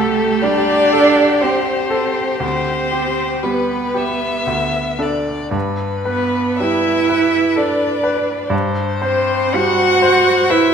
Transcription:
Already playing: C2 A3 G4 A4
0.42 G3 D4 D5
0.93 A4
1.41 C4 G4 C5
1.90 A4
2.40 D2 C4 C5
2.92 G4
3.43 G3 B3 B4
3.94 G4 E5
4.47 D2
4.99 D4 A4 D5
5.51 G2
5.55 B4
6.05 B3 B4
6.60 G3 E4 E5
7.09 B4
7.56 D4 A4 D5
8.04 B4
8.50 G2 C5
9.02 C4 C5
9.53 G3 F#4 F#5
10.02 C5
10.50 E4 B4 E5

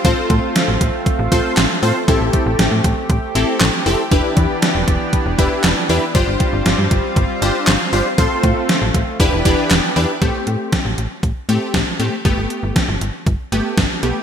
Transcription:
Already playing: C4 F4
0.05 A1 A3 C4 F4 A4 C5, kick, closed hi-hat
0.30 A2, kick, closed hi-hat
0.56 snare, closed hi-hat
0.68 A1
0.81 A1, kick, closed hi-hat
1.06 kick, closed hi-hat
1.19 A1
1.32 A1 C4 F4 A4 C5, kick, closed hi-hat
1.57 A1, snare, clap, closed hi-hat
1.83 A2 C4 F4 A4 C5, open hi-hat
2.08 A1 C4 E4 G4 A4, kick, closed hi-hat
2.21 A1
2.33 kick, closed hi-hat
2.46 A1
2.59 A1, snare, closed hi-hat
2.72 A2
2.84 A1, kick, closed hi-hat
3.10 A1, kick, closed hi-hat
3.35 A1 C4 E4 G4 A4, closed hi-hat
3.61 A1, snare, clap, closed hi-hat
3.86 F1 C4 E4 G4 A4, open hi-hat
4.11 E1 E3 B3 D4 E4 G4 B4, kick, closed hi-hat
4.37 E2, kick, closed hi-hat
4.62 snare, closed hi-hat
4.75 E1
4.88 E1, kick, closed hi-hat
5.13 kick, closed hi-hat
5.26 E1
5.39 E1 D4 E4 G4 B4, kick, closed hi-hat
5.64 E1, snare, clap, closed hi-hat
5.89 E2 D4 E4 G4 B4, open hi-hat
6.15 G1 G3 C4 D4 F4 G4 C5, kick, closed hi-hat
6.28 G1
6.40 kick, closed hi-hat
6.53 G1
6.66 G1, snare, closed hi-hat
6.78 G2
6.91 G1, kick, closed hi-hat
7.16 G1, kick, closed hi-hat
7.42 G1 D4 F4 G4 C5, closed hi-hat
7.67 G1, snare, clap, closed hi-hat
7.93 G1 D4 F4 G4 C5, open hi-hat
8.18 A1 A3 C4 F4 A4 C5, kick, closed hi-hat
8.43 A2, kick, closed hi-hat
8.69 snare, closed hi-hat
8.82 A1
8.94 A1, kick, closed hi-hat
9.20 E1 E3 B3 D4 E4 G4 B4, kick, closed hi-hat
9.33 E1
9.45 E1 D4 E4 G4 B4, kick, closed hi-hat
9.71 E1, snare, clap, closed hi-hat
9.96 E2 D4 E4 G4 B4, open hi-hat
10.22 A1 A3 C4 G4, kick, closed hi-hat
10.47 A2, closed hi-hat
10.72 kick, snare, closed hi-hat
10.85 A1
10.98 A1, closed hi-hat
11.23 A1, kick, closed hi-hat
11.49 A2 A3 C4 G4, closed hi-hat
11.74 A1, kick, snare, closed hi-hat
12.00 A2 A3 C4 G4, closed hi-hat
12.25 G1 A3 B3 G4, kick, closed hi-hat
12.38 G1
12.50 closed hi-hat
12.63 G1
12.76 kick, snare, closed hi-hat
12.89 G1
13.01 G1, closed hi-hat
13.27 G1, kick, closed hi-hat
13.52 G1 A3 B3 G4, closed hi-hat
13.78 G1, kick, snare, closed hi-hat
14.03 B1 A3 B3 G4, closed hi-hat

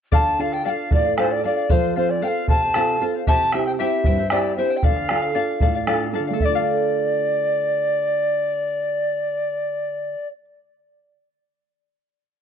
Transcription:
0.12 D3 A4 D5 F5 A5, bombo low
0.39 D4 F4 A4 D5 F5
0.52 D5 F5 G5, bombo rim
0.64 D4 F4 A4 D5 F5 G5
0.69 F5
0.91 A2 A4 D5 F5, bombo low
1.05 D5 F5
1.17 D4 F4 A4 C5 D5 F5, bombo rim
1.31 D5
1.44 D4 F4 A4 D5 F5
1.56 D5 F5
1.69 F3 A4 C5 F5, bombo low
1.96 C4 F4 A4 C5 F5
2.08 C5 D5 F5, bombo rim
2.22 C4 F4 A4 C5 F5 G5
2.28 F5
2.48 C3 A4 C5 F5 A5, bombo low
2.62 C5 F5
2.74 C4 F4 A4 C5 F5, bombo rim
3.01 C4 F4 A4 C5 F5
3.14 C5 F5
3.27 C3 E4 G4 C5 E5 G5 A5, bombo low
3.52 C4 E4 G4 C5 E5 G5, bombo rim
3.66 E4 C5 G5, bombo rim
3.78 C4 E4 G4 C5 E5 G5
4.04 G2 E4 C5 E5 G5, bombo low
4.18 E4 C5 G5
4.30 C4 E4 G4 C5 D5 E5 G5, bombo rim
4.57 C4 E4 G4 C5 E5 G5
4.70 E4 C5 G5
4.77 G5
4.83 D3 A4 D5 F5, bombo rim, bombo low
4.96 bombo rim
5.09 D4 F4 A4 D5 F5, bombo rim
5.22 D5 F5
5.35 D4 F4 A4 D5 F5
5.60 A2 A4 D5 F5, bombo low
5.75 D5 F5
5.87 D4 F4 A4 D5 F5, bombo rim
6.01 bombo rim
6.13 D4 F4 A4 D5 F5, bombo rim
6.20 D3
6.27 A3 D5 F5
6.33 A4
6.40 D4 E5, bombo low
6.44 D5
6.50 F4
6.55 F5
6.60 A4

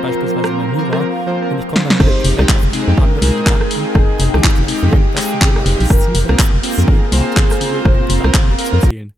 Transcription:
Already playing: F3 A#3 C4 F4 A#4 C5 F5 A#5
0.05 A#4
0.43 F3 A#3 C4 F4 A#4, cross-stick
0.78 F3 A#3 C4 F4 A#4
0.92 F3 A#3 C4 F4 A#4, cross-stick
1.03 F5
1.27 F3 A#3 C4 F4 C5
1.41 F3 A#3 C4 F4 A#4
1.76 snare
1.90 snare
2.00 F1 G#3 C4 D#4 G4 C5, kick, cross-stick, crash
2.16 G#3
2.24 F1, open hi-hat
2.37 C2 G#3 C4 D#4 G4 G5, cross-stick
2.49 kick, clap
2.63 F1 F5
2.73 G#3 C4 D#4 G#4, open hi-hat
2.87 F2 G#3 C4 D#4 G4
2.98 A#4, kick
3.21 C2 G#3 C4 D#4 G#4, open hi-hat
3.46 kick, clap
3.61 cross-stick
3.71 open hi-hat
3.95 F1 G#4, kick, cross-stick
4.20 F1, open hi-hat
4.34 C2 G#3 C4 D#4 G4, cross-stick
4.44 kick, clap
4.59 F1
4.68 G#3 C4 D#4 G4, open hi-hat
4.83 F2 G#3 C4 D#4 G4
4.93 G4, kick
5.17 G#3 C4 D#4 G#4, clap, open hi-hat
5.31 G#3 C4 D#4 G4
5.42 kick, clap
5.56 cross-stick
5.66 F1 G#3 C4 D#4 G4, open hi-hat
5.80 A#1, open hi-hat
5.90 F1 C4 A#4, kick, cross-stick
6.15 F1, open hi-hat
6.19 A#4
6.29 C2 A#3 C4 F4 A#4, cross-stick
6.39 kick, clap
6.54 F1
6.58 A#5
6.63 A#3 C4 F4 C5, open hi-hat
6.78 F2 A#3 C4 F4 A#4
6.88 G#4, kick
7.11 C2 A#3 C4 F4 C5, open hi-hat
7.37 kick, clap
7.51 cross-stick
7.61 open hi-hat
7.85 F1 C5, kick, cross-stick
8.10 F1, open hi-hat
8.24 C2 A#3 C4 F4 A#4, cross-stick
8.34 kick, clap
8.49 F1
8.58 A#3 C4 F4 A#4, open hi-hat
8.73 F2 A#3 C4 F4 A#4
8.83 F4, kick

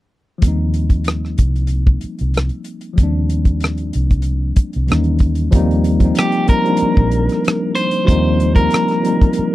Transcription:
0.38 F3 G3, closed hi-hat
0.42 D#2 A#3 C4, kick
0.48 D#4
0.74 closed hi-hat
0.90 kick, closed hi-hat
1.04 cross-stick, closed hi-hat
1.25 cross-stick
1.38 C2, kick, closed hi-hat
1.56 closed hi-hat
1.67 closed hi-hat
1.87 kick
2.01 muted fingered electric bass stroke, closed hi-hat
2.19 C2, closed hi-hat
2.34 cross-stick, closed hi-hat
2.49 closed hi-hat
2.65 closed hi-hat
2.81 closed hi-hat
2.93 F3 G3
2.98 D#2 A#3 C4, kick, closed hi-hat
3.03 D4
3.30 closed hi-hat
3.45 kick, closed hi-hat
3.60 cross-stick, closed hi-hat
3.78 closed hi-hat
3.93 C2, closed hi-hat
4.10 kick, closed hi-hat
4.22 closed hi-hat
4.56 muted fingered electric bass stroke, kick, closed hi-hat
4.73 C2, closed hi-hat
4.87 D#2 E3 G3 A#3, closed hi-hat
4.91 C#4 D#4, cross-stick
5.04 closed hi-hat
5.19 kick, closed hi-hat
5.35 closed hi-hat
5.51 D#2 F3 G3 A#3 C4, kick, closed hi-hat
5.56 D#4
5.71 closed hi-hat
5.84 closed hi-hat
6.00 F3 G3 A#3 C4, kick, closed hi-hat
6.05 D#4
6.15 G4, cross-stick, closed hi-hat
6.32 closed hi-hat
6.47 F3 G3 A#3 C4 A#4, kick, closed hi-hat
6.52 D#4
6.64 F3 G3 A#3 C4, closed hi-hat
6.68 D4
6.77 closed hi-hat
6.82 muted fingered electric bass stroke
6.97 A#1, kick
7.11 closed hi-hat
7.29 cross-stick, closed hi-hat
7.45 cross-stick, closed hi-hat
7.75 C5, closed hi-hat
7.91 closed hi-hat
8.05 F3 G3 A#3 C4 C5, kick, closed hi-hat
8.10 D#2 D#4
8.40 closed hi-hat
8.54 F3 G3 A#3 C4 A#4, kick, closed hi-hat
8.60 D#4
8.71 cross-stick, closed hi-hat
8.88 cross-stick, closed hi-hat
9.02 F3 G3 A#3 C4, closed hi-hat
9.07 D#4
9.21 kick, closed hi-hat
9.33 closed hi-hat
9.39 muted fingered electric bass stroke

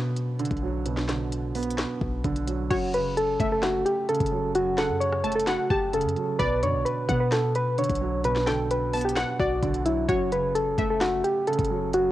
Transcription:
Already playing: B2 D3 B3
0.17 closed hi-hat
0.40 D3, closed hi-hat
0.45 closed hi-hat
0.51 B1, kick, closed hi-hat
0.57 closed hi-hat
0.62 F#3
0.86 B2, closed hi-hat
0.97 snare
1.09 D3, snare, clap, closed hi-hat
1.32 closed hi-hat
1.55 B3, closed hi-hat, open hi-hat
1.63 closed hi-hat
1.70 closed hi-hat
1.78 snare, clap, closed hi-hat
2.01 B1, kick
2.24 B1 D3, kick, closed hi-hat
2.36 closed hi-hat
2.47 F#3, closed hi-hat
2.70 F#1 F#2 F#4 C#5, kick, closed hi-hat, crash
2.94 C#3 B4, closed hi-hat
3.17 A4, closed hi-hat
3.40 F#1 A3 E5, kick, closed hi-hat
3.52 A4
3.62 F#4, snare, clap, closed hi-hat
3.85 G4, closed hi-hat
4.09 C#3 A4, closed hi-hat
4.15 closed hi-hat
4.20 F#1, kick, closed hi-hat
4.26 closed hi-hat
4.32 F#3
4.55 F#2 F#4, closed hi-hat
4.78 C#3 A4 F#5, snare, clap, closed hi-hat
4.90 F#2
5.01 C#5, closed hi-hat
5.13 cross-stick
5.24 F#1 A3 A5, closed hi-hat
5.32 A4, closed hi-hat
5.40 closed hi-hat
5.47 F#4 F#5, snare, clap, closed hi-hat
5.70 F#1 G4 A5, kick
5.93 C#3 A4, closed hi-hat
6.01 F#2, closed hi-hat
6.09 closed hi-hat
6.16 F#3, closed hi-hat
6.39 B1 B2 B4 D5, kick, closed hi-hat
6.63 F#2 D3 C#5, closed hi-hat
6.74 B1
6.85 B4, closed hi-hat
7.09 B2 B3 F#5, kick, closed hi-hat
7.20 B4
7.32 A4, snare, clap, closed hi-hat
7.55 B4, closed hi-hat
7.78 D3 C#5, closed hi-hat
7.84 closed hi-hat
7.90 B1, kick, closed hi-hat
7.95 closed hi-hat
8.01 F#3
8.24 B2 B4, closed hi-hat
8.36 snare
8.47 D3 A4 G5, snare, clap, closed hi-hat
8.71 B4, closed hi-hat
8.93 B3 A5, closed hi-hat, open hi-hat
9.01 G4, closed hi-hat
9.09 closed hi-hat
9.16 F#5, snare, clap, closed hi-hat
9.39 B1 F#4 D5, kick
9.63 B1 D3, kick, closed hi-hat
9.74 closed hi-hat
9.86 F#3 E4, closed hi-hat
10.09 F#1 F#2 F#4 C#5, kick, closed hi-hat
10.32 C#3 B4, closed hi-hat
10.55 A4, closed hi-hat
10.78 F#1 A3 E5, kick, closed hi-hat
10.90 A4
11.01 F#4, snare, clap, closed hi-hat
11.24 G4, closed hi-hat
11.47 C#3 A4, closed hi-hat
11.53 closed hi-hat
11.59 F#1, kick, closed hi-hat
11.65 closed hi-hat
11.70 F#3
11.93 F#2 F#4, closed hi-hat

